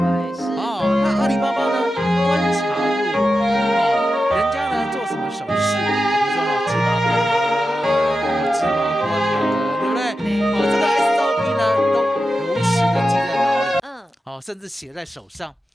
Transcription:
Already playing: F2 C5
0.00 G#3 C4 D#4 F4
0.38 G#3 C4 D#4 F4
0.79 C#2 F4 C#5
1.07 D#5
1.17 G#3 C4 C#4 F4 A#4 G5
1.39 F5
1.51 F5
1.58 G#3 C4 C#4 F4 D#5
1.77 A#4
1.96 F2 G#4 C5
2.16 C#5
2.35 G#3 C4 D#4 F4 D#5
2.74 G#3 C4 D#4 F4 G#4
3.13 C#2 A#4 C#5
3.40 F5
3.52 G#3 A#3 C#4 F4 G5
3.73 F5
3.92 G#3 A#3 C#4 F4 D#5
4.12 C#5
4.30 D#2 G4 D#5
4.52 G5
4.70 G3 A#3 D#4 G4 G5
5.10 G3 A#3 D#4 G4
5.48 G#1 G#4 D#5
5.74 G5
5.86 G#3 C4 D#4 G4 A#5
6.07 G#5
6.26 G#3 C4 D#4 G4 G5
6.46 C5
6.66 A#1 A#4 D5
6.85 D#5
7.04 A#3 D4 F4 G#4 F5
7.45 A#3 D4 F4 G#4
7.83 D#2 G#4 C#5
8.09 D#5
8.22 A#3 C#4 D#4 G#4 G5
8.43 F5
8.60 D#2 A#3 C#4 D#4 G4 D#5
9.00 G#1 G#4 C5
9.40 G#3 C4 D#4 G4
9.79 G#3 C4 D#4 G4
10.18 C#2 A#4
10.41 D#5
10.59 G#3 C#4 D#4 G#4 F#5
10.80 G#5
10.98 G#3 C#4 D#4 G#4 F5
11.19 D#5
11.37 G#1 C#5
11.46 D#5
11.54 C#5
11.76 G#3 C#4 D#4 G#4
12.15 G#3 C#4 D#4 G#4 C5
12.55 A#1 A#4
12.75 F5
12.95 A#3 C#4 F4 G#4 C#5 G#5
13.15 A#5
13.32 A#3 C#4 F4 G#4 G#5
13.54 F#5
13.73 F2 F5

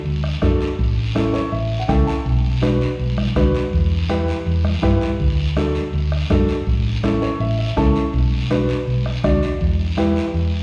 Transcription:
0.05 D2, long guiro
0.24 bombo rim
0.41 F#2 D4 F#4 A4, bombo low, bombo rim, high conga, short guiro
0.61 short guiro
0.79 A1, bombo low, long guiro
1.15 C#4 E4 A4, bombo rim, high conga, short guiro
1.34 C#5, short guiro
1.52 A1 E5, long guiro
1.79 F#5
1.88 C#2 C#4 E4 A4 G5, bombo low, bombo rim, high conga, short guiro
2.07 A5, short guiro
2.26 B1, bombo low, long guiro
2.62 D4 F#4 B4, bombo rim, high conga, short guiro
2.81 short guiro
2.99 B1, long guiro
3.18 bombo rim, high conga
3.36 D2 D4 F#4 B4, bombo low, bombo rim, high conga, short guiro
3.55 short guiro
3.73 E2, bombo low, long guiro
4.09 E4 G4 B4, bombo rim, high conga, short guiro
4.28 short guiro
4.46 E2, long guiro
4.64 bombo rim, high conga
4.82 G2 E4 G4 B4, bombo low, bombo rim, high conga, short guiro
5.01 short guiro
5.20 D2, bombo low, long guiro
5.56 D4 F#4 A4, bombo rim, high conga, short guiro
5.75 short guiro
5.93 D2, long guiro
6.12 bombo rim
6.30 F#2 D4 F#4 A4, bombo low, bombo rim, high conga, short guiro
6.48 short guiro
6.67 A1, bombo low, long guiro
7.03 C#4 E4 A4, bombo rim, high conga, short guiro
7.22 C#5, short guiro
7.40 A1 E5, long guiro
7.59 E5
7.77 C#2 C#4 E4 A4 A5, bombo low, bombo rim, high conga, short guiro
7.96 short guiro
8.13 B1, bombo low, long guiro
8.50 D4 F#4 B4, bombo rim, high conga, short guiro
8.69 short guiro
8.87 B1, long guiro
9.06 bombo rim
9.23 D2 D4 F#4 D5, bombo low, bombo rim, high conga, short guiro
9.43 short guiro
9.61 E2, bombo low, long guiro
9.97 E4 G4 B4, bombo rim, high conga, short guiro
10.16 short guiro
10.34 E2, long guiro

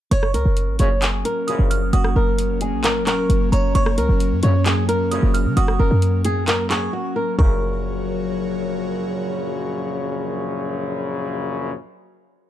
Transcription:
0.11 F#1 F#3 A#3 C#4 C#5 C#6, closed hi-hat
0.23 cross-stick
0.34 C#2 A#4, closed hi-hat
0.45 F#1
0.57 closed hi-hat
0.68 G#1
0.79 F#1 A#1 F#2 C#3 C#5, closed hi-hat
1.02 G#4, clap, closed hi-hat
1.25 A#4, closed hi-hat
1.48 A#1 F#2 C#3 D#6, closed hi-hat
1.59 F#1
1.71 F6, closed hi-hat
1.93 F#1 F#4 D#6, closed hi-hat
2.05 cross-stick
2.16 F#1 A#4
2.39 closed hi-hat
2.61 G#4, closed hi-hat
2.73 A#1
2.84 A#4, clap, closed hi-hat
3.01 F#1
3.07 A#4 C#6, clap, closed hi-hat
3.30 F#1, closed hi-hat
3.52 F#1 C#5 A#5, closed hi-hat
3.75 F#1 C#5 C#6, closed hi-hat
3.86 cross-stick
3.98 C#2 A#4, closed hi-hat
4.09 F#1
4.20 closed hi-hat
4.32 F#2
4.43 A#1 F#2 C#3 C#5, closed hi-hat
4.66 G#4, clap, closed hi-hat
4.89 A#4, closed hi-hat
5.11 A#1 F#2 C#3 D#6, closed hi-hat
5.23 F#1
5.34 F6, closed hi-hat
5.45 C#3
5.57 F#1 F#4 D#6, closed hi-hat
5.68 cross-stick
5.79 F#1 A#4
5.91 F#2
6.02 closed hi-hat
6.25 G#4, closed hi-hat
6.48 A#4, clap, closed hi-hat
6.70 G#4 C#6, clap, closed hi-hat
6.93 F#4
7.16 A#4
7.39 F#1 A#1 F#2 C#3 F#3 F#4 A#4 C#5 C#6, kick

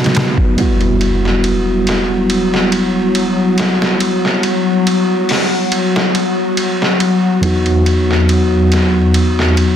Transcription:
Already playing: F#3 B3 D#4 F#4 B4
0.04 snare, ride
0.15 snare, ride
0.37 kick
0.56 F#3 G3 B3 E4 F#4, ride, impact
0.61 F#4
0.81 ride
1.01 ride
1.25 snare
1.44 ride
1.87 snare, ride
2.30 ride
2.54 snare
2.72 ride
3.15 ride
3.58 snare, ride
3.82 snare
4.00 ride
4.25 snare
4.43 ride
4.87 ride
5.29 snare, open hi-hat
5.72 ride
5.96 snare
6.15 ride
6.57 ride
6.82 snare
7.00 ride
7.41 E2 F#3 B3 D#4, ride
7.46 F#4
7.66 ride
7.86 ride
8.11 snare
8.29 ride
8.72 snare, ride
9.14 ride
9.39 snare
9.57 ride

